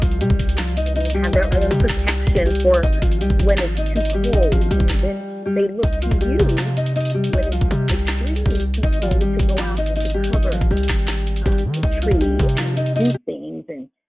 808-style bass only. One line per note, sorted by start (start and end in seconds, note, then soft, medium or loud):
0.02 0.22 C2 loud
0.21 0.30 C3 loud
0.30 1.29 C2 loud
1.33 1.51 C2 loud
1.52 1.70 C2 loud
1.71 1.79 C3 loud
1.80 2.25 C2 loud
2.27 2.81 C2 loud
2.83 3.01 G#1 loud
3.02 3.22 G#1 loud
3.21 3.30 C2 loud
3.30 3.39 G#1 loud
3.39 4.29 G#1 loud
4.33 4.51 G#1 loud
4.52 4.70 G#1 loud
4.71 4.80 C2 loud
4.80 4.89 G#1 loud
4.90 5.08 G#1 loud
5.83 6.10 C2 loud
6.11 6.38 C2 loud
6.40 7.30 C3 loud
7.33 7.60 C2 loud
7.61 7.70 C2 loud
7.71 7.89 C3 loud
7.90 8.44 C2 loud
8.46 8.82 C2 loud
8.83 9.10 G#1 loud
9.11 9.38 G#1 loud
9.39 10.29 G#1 loud
10.33 10.60 G#1 loud
10.61 10.70 G#1 loud
10.71 10.89 C2 loud
10.89 11.43 G#1 loud
11.46 11.66 G#1 loud
11.64 11.82 D#3 loud
11.83 12.10 C2 loud
12.11 12.38 C2 loud
12.39 13.18 C3 loud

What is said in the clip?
and they have their own protection for when it's too cold and then they look to you when it's extremely too cold to go out and to cover um, the tree and do things and